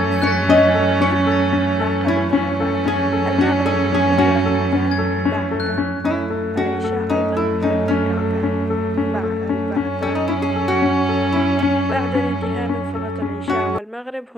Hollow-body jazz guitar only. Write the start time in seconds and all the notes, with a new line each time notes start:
Already playing: C#5
0.23 C#5
0.50 D#5
1.02 C#5
2.08 E4
2.88 G#4
3.41 F#4
3.66 G#4
3.95 G#4
4.18 F#4
6.05 E4
6.57 F#4
7.10 D#4
7.37 E4
7.62 D#4
7.88 C#4
10.03 C#4
10.15 D#4
10.28 E4
10.42 G#4
10.68 F#4
11.32 E4
11.59 C#4
13.50 F#4